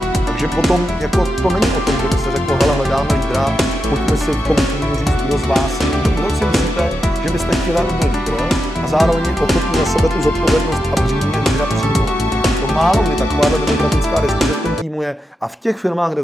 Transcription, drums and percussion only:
0.03 closed hi-hat soft
0.15 kick loud
0.15 closed hi-hat medium
0.27 closed hi-hat soft
0.39 closed hi-hat medium
0.52 closed hi-hat soft
0.64 kick loud
0.64 snare loud
0.64 closed hi-hat medium
0.76 closed hi-hat soft
0.89 closed hi-hat soft
1.01 closed hi-hat soft
1.13 kick loud
1.13 closed hi-hat medium
1.25 closed hi-hat soft
1.38 closed hi-hat medium
1.50 closed hi-hat soft
1.62 kick loud
1.62 snare loud
1.62 closed hi-hat medium
1.75 closed hi-hat soft
1.87 snare medium
1.87 closed hi-hat medium
1.99 closed hi-hat soft
2.12 kick loud
2.12 closed hi-hat medium
2.24 closed hi-hat soft
2.36 closed hi-hat medium
2.48 closed hi-hat soft
2.61 kick loud
2.61 snare loud
2.61 closed hi-hat medium
2.73 closed hi-hat soft
2.85 closed hi-hat soft
2.98 closed hi-hat soft
3.10 kick loud
3.10 closed hi-hat medium
3.22 closed hi-hat soft
3.34 closed hi-hat medium
3.47 closed hi-hat soft
3.59 kick loud
3.59 snare loud
3.59 closed hi-hat medium
3.71 closed hi-hat soft
3.84 closed hi-hat medium
3.96 closed hi-hat soft
4.08 kick loud
4.08 closed hi-hat medium
4.21 closed hi-hat soft
4.33 closed hi-hat medium
4.45 closed hi-hat soft
4.57 kick loud
4.57 snare loud
4.57 closed hi-hat medium
4.70 closed hi-hat soft
4.82 closed hi-hat soft
4.94 closed hi-hat soft
5.07 kick loud
5.07 closed hi-hat medium
5.19 closed hi-hat soft
5.31 closed hi-hat medium
5.44 closed hi-hat soft
5.56 kick loud
5.56 snare loud
5.56 closed hi-hat medium
5.68 closed hi-hat soft
5.80 snare medium
5.80 closed hi-hat medium
5.93 closed hi-hat soft
6.05 kick loud
6.05 closed hi-hat medium
6.17 closed hi-hat soft
6.30 closed hi-hat medium
6.42 closed hi-hat soft
6.54 kick loud
6.54 snare loud
6.54 closed hi-hat medium
6.67 closed hi-hat soft
6.79 closed hi-hat soft
6.91 closed hi-hat soft
7.03 kick loud
7.03 closed hi-hat medium
7.16 closed hi-hat soft
7.28 closed hi-hat medium
7.40 closed hi-hat soft
7.52 kick loud
7.52 snare loud
7.52 closed hi-hat medium
7.65 closed hi-hat soft
7.77 closed hi-hat medium
7.89 closed hi-hat soft
8.02 kick loud
8.02 closed hi-hat medium
8.14 closed hi-hat soft
8.26 closed hi-hat medium
8.39 closed hi-hat soft
8.51 kick loud
8.51 snare loud
8.51 closed hi-hat medium
8.63 closed hi-hat soft
8.76 closed hi-hat soft
8.88 closed hi-hat soft
9.00 kick loud
9.00 closed hi-hat medium
9.12 closed hi-hat soft
9.25 closed hi-hat medium
9.37 closed hi-hat soft
9.49 kick loud
9.49 snare loud
9.49 closed hi-hat medium
9.62 closed hi-hat soft
9.74 snare medium
9.74 closed hi-hat medium
9.86 closed hi-hat soft
9.98 kick loud
9.98 closed hi-hat medium
10.11 closed hi-hat soft
10.23 closed hi-hat medium
10.35 closed hi-hat soft
10.47 kick loud
10.47 snare loud
10.47 closed hi-hat medium
10.60 closed hi-hat soft
10.72 closed hi-hat soft
10.84 closed hi-hat soft
10.97 kick loud
10.97 closed hi-hat medium
11.09 closed hi-hat soft
11.21 closed hi-hat medium
11.34 closed hi-hat soft
11.46 kick loud
11.46 snare loud
11.46 closed hi-hat medium
11.58 closed hi-hat soft
11.71 closed hi-hat medium
11.83 closed hi-hat soft
11.95 kick loud
11.95 closed hi-hat loud
12.07 closed hi-hat soft
12.20 closed hi-hat medium
12.32 closed hi-hat soft
12.44 kick loud
12.44 snare loud
12.44 closed hi-hat medium
12.57 closed hi-hat soft
12.69 closed hi-hat soft
12.81 closed hi-hat soft
12.93 kick loud
12.93 closed hi-hat medium
13.06 closed hi-hat soft
13.18 closed hi-hat medium
13.30 closed hi-hat soft
13.43 kick loud
13.43 snare loud
13.43 closed hi-hat loud
13.55 closed hi-hat soft
13.67 snare medium
13.67 closed hi-hat medium
13.80 closed hi-hat soft
13.92 kick loud
13.92 closed hi-hat medium
14.04 closed hi-hat soft
14.16 closed hi-hat medium
14.29 closed hi-hat soft
14.41 snare loud
14.41 closed hi-hat medium
14.53 closed hi-hat soft
14.66 closed hi-hat soft
14.78 closed hi-hat soft

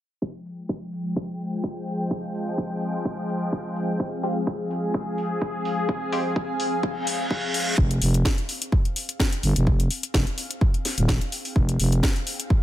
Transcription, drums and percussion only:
0.22 kick loud
0.46 open hi-hat loud
0.69 kick loud
0.93 open hi-hat loud
1.16 kick loud
1.40 open hi-hat loud
1.64 kick loud
1.87 open hi-hat loud
2.11 kick loud
2.35 open hi-hat loud
2.58 kick loud
2.82 open hi-hat loud
3.05 kick loud
3.29 open hi-hat loud
3.53 kick loud
3.76 open hi-hat loud
4.00 kick loud
4.24 open hi-hat loud
4.47 kick loud
4.71 open hi-hat loud
4.94 kick loud
5.18 open hi-hat loud
5.42 kick loud
5.65 open hi-hat loud
5.89 kick loud
6.12 open hi-hat loud
6.36 kick loud
6.60 open hi-hat loud
6.83 kick loud
7.07 open hi-hat loud
7.31 kick loud
7.54 open hi-hat loud
7.78 kick loud
7.91 closed hi-hat medium
8.02 open hi-hat loud
8.14 closed hi-hat medium
8.25 kick loud
8.25 snare loud
8.38 closed hi-hat soft
8.49 open hi-hat loud
8.62 closed hi-hat medium
8.72 kick loud
8.85 closed hi-hat soft
8.96 open hi-hat loud
9.09 closed hi-hat medium
9.20 kick loud
9.20 snare loud
9.33 closed hi-hat medium
9.43 open hi-hat loud
9.56 closed hi-hat medium
9.67 kick loud
9.80 closed hi-hat medium
9.91 open hi-hat loud
10.03 closed hi-hat medium
10.14 kick loud
10.14 snare loud
10.27 closed hi-hat soft
10.38 open hi-hat loud
10.51 closed hi-hat medium
10.61 kick loud
10.74 closed hi-hat soft
10.85 snare soft
10.85 open hi-hat loud
10.98 closed hi-hat medium
11.09 kick loud
11.09 snare loud
11.21 closed hi-hat soft
11.32 open hi-hat loud
11.45 open hi-hat medium
11.56 kick loud
11.69 closed hi-hat medium
11.80 open hi-hat loud
11.92 closed hi-hat medium
12.03 kick loud
12.03 snare loud
12.16 closed hi-hat soft
12.27 open hi-hat loud
12.40 closed hi-hat medium
12.50 kick loud

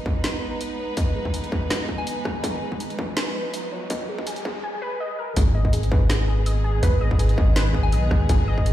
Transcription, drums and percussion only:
0.06 kick loud
0.24 snare loud
0.24 closed hi-hat medium
0.61 closed hi-hat medium
0.97 kick loud
0.97 closed hi-hat medium
1.25 kick medium
1.34 closed hi-hat medium
1.44 closed hi-hat soft
1.52 kick loud
1.70 snare loud
1.70 closed hi-hat medium
1.89 kick medium
1.89 cross-stick soft
2.07 closed hi-hat medium
2.25 kick loud
2.25 cross-stick medium
2.44 kick loud
2.44 closed hi-hat medium
2.72 kick medium
2.80 closed hi-hat medium
2.90 closed hi-hat soft
2.99 kick loud
3.17 snare loud
3.17 closed hi-hat medium
3.54 closed hi-hat medium
3.90 kick loud
3.90 closed hi-hat medium
4.18 kick medium
4.27 closed hi-hat medium
4.36 closed hi-hat soft
4.45 kick loud
5.36 kick loud
5.36 closed hi-hat medium
5.65 kick medium
5.73 closed hi-hat medium
5.83 closed hi-hat soft
5.92 kick loud
6.10 snare loud
6.10 closed hi-hat medium
6.46 closed hi-hat medium
6.83 kick loud
6.83 closed hi-hat medium
7.11 kick medium
7.19 closed hi-hat medium
7.29 closed hi-hat soft
7.38 kick loud
7.56 snare loud
7.56 closed hi-hat medium
7.74 kick medium
7.74 cross-stick soft
7.92 closed hi-hat medium
8.11 kick loud
8.11 cross-stick medium
8.29 kick loud
8.29 closed hi-hat medium
8.58 kick medium
8.66 closed hi-hat medium

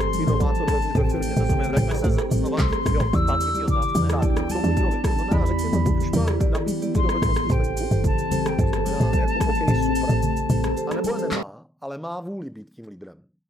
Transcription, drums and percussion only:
0.00 cross-stick loud
0.00 shaker soft
0.13 open hi-hat medium
0.13 high conga medium
0.13 shaker loud
0.28 shaker soft
0.40 kick loud
0.40 high conga medium
0.40 shaker medium
0.55 shaker soft
0.68 kick loud
0.68 cross-stick loud
0.68 open hi-hat medium
0.68 high conga medium
0.68 shaker medium
0.82 shaker medium
0.95 kick loud
0.95 low conga medium
0.95 shaker medium
1.09 shaker medium
1.22 open hi-hat medium
1.22 shaker medium
1.36 high conga medium
1.36 shaker medium
1.49 kick medium
1.49 low conga medium
1.49 shaker medium
1.64 shaker medium
1.77 open hi-hat medium
1.77 high conga medium
1.77 low conga medium
1.77 shaker loud
1.91 cross-stick loud
1.91 shaker medium
2.04 kick loud
2.04 shaker medium
2.18 cross-stick loud
2.18 shaker soft
2.31 open hi-hat medium
2.31 high conga medium
2.31 shaker loud
2.46 shaker soft
2.58 kick loud
2.58 clap medium
2.58 high conga medium
2.58 shaker medium
2.73 cross-stick loud
2.73 shaker soft
2.86 kick loud
2.86 cross-stick loud
2.86 open hi-hat medium
2.86 high conga medium
2.86 shaker medium
3.00 cross-stick loud
3.00 shaker medium
3.13 kick loud
3.13 low conga medium
3.13 shaker medium
3.28 shaker medium
3.41 open hi-hat medium
3.41 shaker loud
3.55 high conga medium
3.55 shaker medium
3.68 kick medium
3.68 low conga medium
3.68 shaker medium
3.82 shaker medium
3.95 open hi-hat medium
3.95 high conga medium
3.95 low conga medium
3.95 shaker loud
4.09 cross-stick loud
4.09 shaker medium
4.22 kick loud
4.22 shaker medium
4.37 cross-stick loud
4.37 shaker medium
4.50 open hi-hat medium
4.50 high conga medium
4.50 shaker loud
4.64 shaker soft
4.77 kick loud
4.77 high conga medium
4.77 shaker medium
4.91 shaker soft
5.04 kick loud
5.04 cross-stick loud
5.04 open hi-hat medium
5.04 high conga medium
5.04 shaker medium
5.18 shaker medium
5.31 kick loud
5.31 low conga medium
5.31 shaker medium
5.46 shaker medium
5.59 open hi-hat medium
5.59 shaker loud
5.73 high conga medium
5.73 shaker medium
5.86 kick medium
5.86 low conga medium
5.86 shaker medium
6.00 shaker medium
6.13 open hi-hat medium
6.13 high conga medium
6.13 low conga medium
6.13 shaker medium
6.27 cross-stick loud
6.27 shaker medium
6.41 kick loud
6.41 shaker medium
6.55 cross-stick loud
6.55 shaker soft
6.68 open hi-hat medium
6.68 high conga medium
6.68 shaker loud
6.82 shaker soft
6.95 kick loud
6.95 high conga medium
6.95 shaker medium
7.09 cross-stick loud
7.09 shaker soft
7.22 kick medium
7.22 cross-stick loud
7.22 open hi-hat medium
7.22 high conga medium
7.22 shaker medium
7.36 cross-stick loud
7.36 shaker medium
7.50 kick loud
7.50 low conga medium
7.50 shaker medium
7.64 shaker medium
7.77 open hi-hat medium
7.77 shaker medium
7.91 high conga medium
7.91 shaker medium
8.04 kick medium
8.04 low conga medium
8.04 shaker medium
8.18 shaker medium
8.32 open hi-hat medium
8.32 high conga medium
8.32 low conga medium
8.32 shaker loud
8.46 cross-stick loud
8.46 shaker medium
8.59 kick loud
8.59 shaker medium
8.73 cross-stick loud
8.73 shaker medium
8.86 open hi-hat medium
8.86 high conga medium
8.86 shaker loud
9.00 shaker medium
9.13 kick loud
9.13 high conga medium
9.13 shaker medium
9.28 shaker soft
9.40 kick loud
9.40 cross-stick loud
9.40 open hi-hat medium
9.40 high conga medium
9.40 shaker medium
9.55 shaker medium
9.68 low conga medium
9.68 shaker medium
9.82 shaker medium
9.95 open hi-hat medium
9.95 shaker medium
10.09 high conga medium
10.09 shaker medium
10.22 low conga medium
10.22 shaker medium
10.37 shaker medium
10.50 open hi-hat medium
10.50 high conga medium
10.50 low conga medium
10.50 shaker loud
10.64 cross-stick loud
10.64 shaker medium
10.77 shaker medium
10.91 cross-stick loud
10.91 shaker medium
11.04 open hi-hat medium
11.04 high conga medium
11.04 shaker loud
11.19 shaker soft
11.31 clap loud
11.31 high conga medium
11.31 shaker medium

